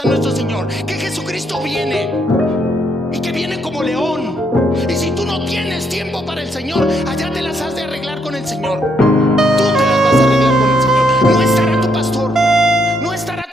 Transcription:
<<
  \new Staff \with { instrumentName = "Soprano saxophone" } { \time 6/8 \key aes \major \tempo 4. = 54 r2. | r2. | r2. | r2. |
r8 ees''8 des''4 c''8 c''8 | c''4 r8 f''4 r8 | }
  \new Staff \with { instrumentName = "Upright piano" } { \time 6/8 \key aes \major r2 <c'' aes''>16 <aes' f''>16 <g' ees''>16 <ees' c''>16~ | <ees' c''>16 r4. r16 <ees' c''>16 <ges' ees''>8 <a' f''>16~ | <a' f''>16 r2 r8. | r2 r16 f''16 <des'' bes''>16 <bes' g''>16~ |
<bes' g''>16 r2 r8. | r2. | }
  \new Staff \with { instrumentName = "Upright piano" } { \time 6/8 \key aes \major <aes,, aes, bes g' aes' c''>2. | <f,, f, a f' ges' des'' ees''>2. | <f,, f, bes des' aes' c''>2. | <ees, ees g ees' f' des''>2. |
<aes,, aes, c aes ees' c'''>4. <c, c bes c' des' ees' e'>4. | <a,, a, g a c' f' c''>2. | }
>>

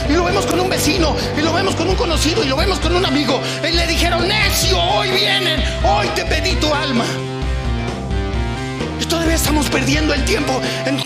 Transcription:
<<
  \new Staff \with { instrumentName = "Electric slide guitar" } { \time 4/4 \key c \mixolydian \tempo 4 = 130 d''8 b'2. r8 | r8 c''8 c''8 bes'8 c''8 e''4. | e''8 g''4 e''4. ees''8 ees''8 | e''8 ees''8 e''4 c''2 |
r1 | r8 c''8 c''8 bes'8 c''8 e''4. | }
  \new Staff \with { instrumentName = "Tonewheel organ" } { \time 4/4 \key c \mixolydian <b d' g'>1 | \tuplet 3/2 { <des' f' aes'>8 <c' e' g'>4~ } <c' e' g'>2.~ | <c' e' g'>1 | <c' e' g'>1~ |
<c' e' g'>2. <bes ees' bes'>4 | <c' e' g'>1 | }
  \new Staff \with { instrumentName = "Distorted electric guitar" } { \time 4/4 \key c \mixolydian <g, d>8 <g, d>8 <g, e>8 <g, e>8 <g, d>8 <g, d>8 <g, d>8 <g, d>8 | <c g c'>8 <bes f' bes'>8 <c g>8 <g d' g'>8 <bes f' bes'>8 <c' g' c''>4. | <c g c'>8 <bes f' bes'>8 <c g>8 <g d' g'>8 <bes f' bes'>8 <c' g' c''>4. | <c g c'>8 <bes f' bes'>8 <c g>8 <g d' g'>8 <bes f' bes'>8 <c' g' c''>4. |
<c g c'>8 <bes f' bes'>8 <c g>8 <g d' g'>8 <bes f' bes'>8 <c' g' c''>8 <ees bes ees'>4 | <c g c'>8 <bes f' bes'>8 <c g>8 <g d' g'>8 <bes f' bes'>8 <c' g' c''>4. | }
  \new Staff \with { instrumentName = "Fingered electric bass" } { \clef bass \time 4/4 \key c \mixolydian g,,8 g,,8 g,,8 g,,8 g,,8 g,,8 g,,8 g,,8 | c,8 bes,8 c,8 g,8 bes,8 c4. | c,8 bes,8 c,8 g,8 bes,8 c4. | c,8 bes,8 c,8 g,8 bes,8 c4. |
c,8 bes,8 c,8 g,8 bes,8 c8 ees,4 | c,8 bes,8 c,8 g,8 bes,8 c4. | }
  \new DrumStaff \with { instrumentName = "Drums" } \drummode { \time 4/4 <bd sn>8 sn16 sn16 sn8 sn16 sn16 <bd sn>8 sn16 sn16 sn8 sn16 sn16 | <cymc bd>8 <hho bd>16 sn16 <hho sn>8 <hho bd>8 <hho bd>8 hho8 <hho sn>8 hho8 | <hho bd>8 <hho bd>8 <hho sn>8 <hho bd>8 <hho bd>8 hho8 <hho sn>8 hho8 | <hho bd>8 <hho bd>8 <hho sn>8 <hho bd>8 <hho bd>16 sn16 hho8 <hho sn>8 hho8 |
<hho bd>8 <hho bd>16 sn16 <hho sn>8 <hho bd>8 <hho bd>8 hho8 <hho sn>8 hho8 | <hho bd>8 <hho bd>8 <hho sn>8 <hho bd>8 <hho bd>16 sn16 hho8 <hho sn>8 hho8 | }
>>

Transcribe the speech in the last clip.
y lo vemos con un vecino, y lo vemos con un conocido, y lo vemos con un amigo. Y le dijeron, necio, hoy vienen, hoy te pedí tu alma. Y todavía estamos perdiendo el tiempo en